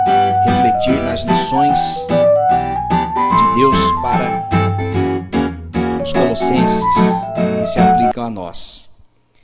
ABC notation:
X:1
M:4/4
L:1/8
Q:"Swing" 1/4=148
K:G
V:1 name="Vibraphone"
f2 f _e =e2 a f | [K:Em] g B d f g ^g a b | c'3 a g3 z | z4 z ^c e ^g |
a b (3a g e ^d e f d |]
V:2 name="Steel-string acoustic guitar"
[G,B,EG] z [G,B,EG] z [G,B,EG] z [G,B,EG] z | [K:Em] z8 | z8 | z8 |
z8 |]
V:3 name="Steel-string acoustic guitar"
[G,B,EG] z [G,B,EG] z [G,B,EG] z [G,B,EG] z | [K:Em] [E,B,DG] z [E,B,DG] z [E,B,DG] z [E,B,DG] [B,DG] | [E,G,CEA] z [E,G,CEA] z [E,G,CEA] z [E,G,CEA] [CEA] | [^C,E,^A,^CF] z [C,E,A,CF] z [C,E,A,CF] z [C,E,A,CF] [A,CF] |
[B,,F,A,^DF] z [B,,F,A,DF] z [B,,F,A,DF] z [B,,F,A,DF] [A,DF] |]
V:4 name="Upright bass" clef=bass
G,,2 F,,2 E,,2 D,,2 | [K:Em] E,,2 A,,,2 B,,,2 D,,2 | A,,,2 E,,2 A,,2 G,,2 | F,,2 E,,2 ^D,,2 ^C,,2 |
B,,,2 A,,,2 G,,, z F,,,2 |]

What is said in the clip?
refletir nas lições de Deus para os colossenses que se aplicam a nós.